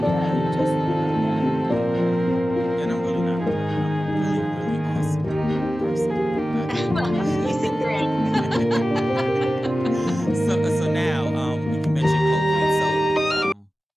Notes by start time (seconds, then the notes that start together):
0.03 F2 D#3 C4 A4 D5
0.33 C3
0.59 D#4 C5
0.88 F4
1.14 A3
1.43 C3
1.70 A#2 F3 A#4 D5
1.99 F3
2.27 C4
2.56 F4
2.85 A#3
3.16 F3
3.46 G#2 D#3 D#4 G#4 A#4
3.77 D#3
4.07 G3 D#4
4.37 F3 G#4
4.66 D#3 A#3
4.96 D3 D#3
5.25 D#2 D#3 D#4 G4
5.43 A#3
5.55 C4
5.62 D#4
5.81 F3 A#3 G4 A#4
5.99 A#4
6.10 G#4
6.18 G4
6.37 D#3 D#4 G4
6.53 A#3
6.64 D3
6.72 A#2
6.89 F2 D4 F4
7.09 A3
7.18 G4
7.26 D#4
7.44 C3 A4 C5
7.63 A4
7.72 D#3
7.81 C5
7.99 C4 D#4
8.17 A3
8.35 C3
8.53 A#2 D3 A#3 A#4
8.72 A#3
8.81 G4
8.91 D4
9.07 C3 C4 C5
9.28 A#4
9.36 D4
9.46 C5
9.64 C3 C4 D4 F4
9.86 A#3
9.95 D3
10.05 F3
10.24 G#2 D#3 A#3 A#4
10.46 A#3
10.67 D#4
10.86 D#5
11.06 A#4
11.26 D#5
11.45 D#4
11.66 A#3
11.86 D#3
12.02 D#2 G4 A#5
12.34 G3
12.59 D#4 D#5
12.89 G4
13.16 D#5 D#6
13.30 F6
13.42 G3 D6